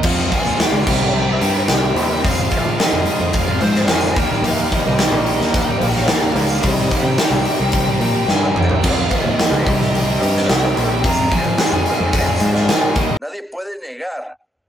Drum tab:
CC |x-----x---------|----------------|----------------|----------------|
HH |--o-o-----o-o-o-|o-o-o-o-o-o-o-o-|o-o-o-o-o-o-o-o-|o-o-o-o-o-o-----|
SD |-o--o-------o---|----o------oo---|----o--o---oo---|-o--o-------o---|
T2 |----------------|----------------|----------------|--------------o-|
FT |----------------|----------------|----------------|---------------o|
BD |o-o---o---------|o-o-----o-----o-|--o-----o-------|o-o-----o-------|

CC |x---------------|----------------|
HH |--o-o-o-o-o-o-o-|o-o-o-o-o-o-o-o-|
SD |----o--o---oo---|----o------oo---|
T2 |----------------|----------------|
FT |----------------|----------------|
BD |o-o---o---------|o-o-----o-----o-|